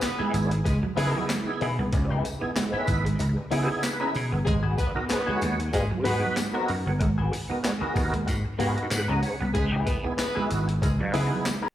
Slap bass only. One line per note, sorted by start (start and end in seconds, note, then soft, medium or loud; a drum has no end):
0.20 muted slap bass stroke medium
0.34 0.61 G#1 loud
0.66 0.81 C#2 medium
0.98 1.13 C#3 loud
1.62 1.76 B2 medium
1.79 1.90 C2 medium
1.93 2.20 C#2 medium
2.42 muted slap bass stroke soft
2.73 muted slap bass stroke medium
2.88 3.15 G#1 medium
3.20 3.35 C#2 medium
3.52 3.67 C#3 loud
4.16 4.30 B2 loud
4.33 4.45 G1 loud
4.47 4.74 G#1 loud
4.96 muted slap bass stroke soft
5.28 muted slap bass stroke medium
5.42 5.69 D#2 medium
5.74 5.89 G#2 loud
6.06 6.21 G#2 medium
6.70 6.84 F#2 medium
6.86 7.01 G1 loud
7.01 7.28 G#1 loud
7.50 muted slap bass stroke soft
7.82 muted slap bass stroke medium
7.96 8.23 D#2 medium
8.28 8.43 G#2 loud
8.60 8.75 G#2 loud
8.92 9.07 G#2 loud
9.09 9.21 C#2 loud
9.41 9.53 C2 medium
9.55 9.82 C#2 loud
10.05 muted slap bass stroke medium
10.37 muted slap bass stroke medium
10.51 10.78 G#1 medium
10.82 10.97 C#2 loud
11.15 11.30 C#3 loud